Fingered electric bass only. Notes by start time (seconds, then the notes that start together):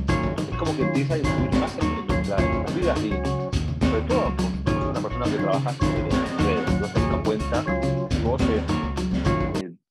0.09 D#3
0.52 A#1
0.81 D#3
1.23 D#3
1.67 muted fingered electric bass stroke
1.81 D#2
2.09 D#2
2.38 D#2
2.82 C#2
3.10 C#2
3.53 D#2
3.81 D#2
4.25 C#2
4.54 C#2
4.67 D#3
5.11 A#1
5.40 D#3
5.82 D#3
6.26 muted fingered electric bass stroke
6.40 D#2
6.68 D#2
6.97 D#2
7.40 C#2
7.68 C#2
8.11 D#2
8.40 D#2
8.83 C#2
9.13 C#2
9.26 D#3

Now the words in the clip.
es como que empieza a influir más en, nuestra, en nuestras vidas y sobre todo vos, sos una persona que trabajas en redes, vos tenés una cuenta y vos eh, eh,